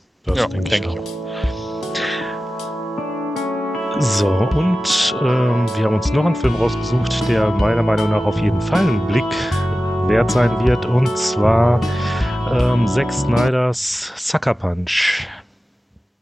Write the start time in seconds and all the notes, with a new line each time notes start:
0.29 E3 A3 C#4 A4 C#5, kick, closed hi-hat
0.67 E4
1.06 closed hi-hat
1.44 E4, kick
1.82 F#4, closed hi-hat
2.21 E4
2.59 closed hi-hat
2.98 D4
3.36 F#3 C#4, closed hi-hat
3.75 E4
4.14 closed hi-hat
4.51 E4, kick
4.90 F#4, closed hi-hat
5.29 E4
5.67 closed hi-hat
6.05 D4, kick
6.44 A1 E3 A3 E4 F#4, kick, crash
7.02 B1
7.21 E4, snare, closed hi-hat
7.59 A1 B4, kick
7.98 A4, closed hi-hat
8.36 A1
8.75 F#4, snare, closed hi-hat
9.13 E4
9.52 F#1 F#3 A3 F#4, closed hi-hat
10.09 A1
10.29 E4, snare, closed hi-hat
10.67 F#1 B4, kick
11.05 A4, closed hi-hat
11.44 F#1
11.82 F#1 F#4, snare, closed hi-hat
12.21 A1 E4, kick
12.59 B1 B3 D4 E4, kick, closed hi-hat
13.17 C#2
13.36 D4, snare, closed hi-hat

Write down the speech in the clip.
Das ja, denke denk ich auch. So, und ähm, wir haben uns noch einen Film rausgesucht, der meiner Meinung nach auf jeden Fall einen Blick wert sein wird, und zwar ähm, Zack Snyders Sucker Punch.